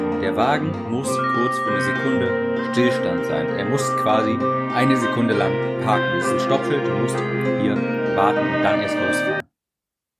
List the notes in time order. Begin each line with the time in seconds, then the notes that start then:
Already playing: F3 A#3 D4 A#4 G5
0.00 F2
0.12 A#3
0.43 C4 G4
0.60 G2
0.74 A#3
1.04 C3 A#3 C4 D#4 G4
1.19 F6
1.24 A#6
1.34 G4
1.65 C3 C4 C5
1.95 G4 A#4
2.12 G2
2.26 C4
2.56 G4 C5
2.74 C3
2.87 C4 A#4
3.18 C3 G4
3.48 A#3 G#4
3.65 C3
3.79 G4
4.09 C4
4.25 G2
4.39 C3 G#3 C4 D#4 G4 G5
4.70 C3 G4
5.01 C4 C5
5.31 C3 F4 G4 A#4
5.62 C4
5.76 C3
5.92 G4 C5
6.22 C3 C4 G4
6.53 G4 A#4
6.83 C3 C4
7.13 G#4 G5
7.28 C3
7.45 C4
7.74 C3 D#3 A#3 D#4 A#4
7.78 D#4
8.06 G4
8.35 C3 D#4 D#5
8.67 G4 D5
8.81 A#2
8.97 C4 G6
9.27 G4 D#5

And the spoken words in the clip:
der Wagen muss kurz für eine Sekunde Stillstand sein. Er muss quasi eine Sekunde lang parken. Es ist ein Stoppschild, du musst hier warten und dann erst losfahren.